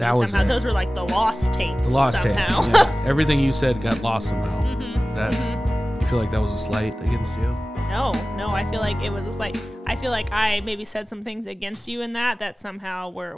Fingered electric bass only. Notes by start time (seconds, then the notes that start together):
0.37 B1
1.42 B1
2.13 B1
2.48 A#1
2.83 G#1
3.18 G#1
4.25 G#1
4.95 A#1
5.30 A#1
5.65 G#1
6.01 E1
7.06 E1
7.77 G#1
8.12 F#1
8.47 E1
8.82 F#1
9.87 F#1
10.59 G#1
10.93 G#1
11.28 F#1